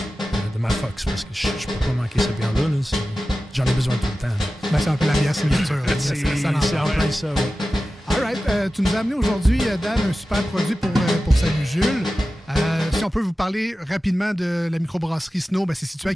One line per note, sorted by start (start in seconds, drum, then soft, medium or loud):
0.19 snare soft
0.32 brush sweep soft
0.32 kick soft
0.32 snare soft
0.69 kick soft
0.69 snare medium
0.69 hi-hat pedal soft
1.06 brush sweep soft
1.06 kick soft
1.06 snare soft
1.44 kick soft
1.44 snare medium
1.44 hi-hat pedal medium
1.68 snare soft
1.81 brush sweep soft
1.81 kick soft
1.81 snare soft
2.18 kick soft
2.18 snare medium
2.18 hi-hat pedal medium
2.41 snare soft
2.55 brush sweep soft
2.55 kick soft
2.55 snare soft
2.92 kick soft
2.92 snare medium
2.92 hi-hat pedal medium
3.16 snare soft
3.29 brush sweep medium
3.29 kick soft
3.29 snare soft
3.66 kick soft
3.66 snare medium
3.66 hi-hat pedal medium
3.89 snare soft
4.03 brush sweep medium
4.03 kick soft
4.03 snare soft
4.40 kick soft
4.40 snare medium
4.40 hi-hat pedal soft
4.63 snare soft
4.77 brush sweep medium
4.77 kick soft
4.77 snare soft
5.01 snare medium
5.14 kick soft
5.14 snare medium
5.14 hi-hat pedal medium
5.37 snare soft
5.51 brush sweep soft
5.51 kick soft
5.51 snare soft
5.87 kick soft
5.87 snare medium
5.87 hi-hat pedal medium
6.24 brush sweep soft
6.24 kick soft
6.24 snare soft
6.61 kick soft
6.61 snare medium
6.61 hi-hat pedal medium
6.85 snare soft
6.99 brush sweep soft
6.99 kick soft
6.99 snare soft
7.36 kick soft
7.36 snare medium
7.36 hi-hat pedal medium
7.59 snare soft
7.73 brush sweep medium
7.73 kick soft
7.73 snare soft
8.10 kick soft
8.10 snare medium
8.10 hi-hat pedal medium
8.34 snare soft
8.47 brush sweep soft
8.47 kick soft
8.47 snare soft
8.85 kick soft
8.85 snare medium
8.85 hi-hat pedal medium
9.22 brush sweep medium
9.22 kick soft
9.22 snare soft
9.45 kick soft
9.59 kick soft
9.59 snare medium
9.59 hi-hat pedal medium
9.82 snare soft
9.96 brush sweep medium
9.96 kick soft
9.96 snare soft
10.33 kick soft
10.33 snare medium
10.33 hi-hat pedal soft
10.57 snare soft
10.83 mid tom medium
10.95 mid tom medium
11.07 snare medium
11.07 hi-hat pedal medium
11.31 kick medium
11.31 crash medium
11.44 brush sweep soft
11.44 kick soft
11.44 snare soft
11.81 kick soft
11.81 snare medium
11.81 hi-hat pedal medium
12.04 snare soft
12.18 brush sweep medium
12.18 kick soft
12.18 snare soft
12.55 kick soft
12.55 snare medium
12.55 hi-hat pedal medium
12.79 snare soft
12.92 brush sweep medium
12.92 kick soft
12.92 snare soft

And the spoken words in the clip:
de ma Fox parce que je je peux pas manquer cette bière-là. là. J'en ai besoin tout le temps. là. Ben, c'est un peu la bière signature. C'est en plein ça, ouais. All right. Euh, tu nous as amené aujourd'hui, euh, Dan, un super produit pour, euh, pour Salut Jules. Euh, si on peut vous parler rapidement de la microbrasserie Snow, ben, c'est situé à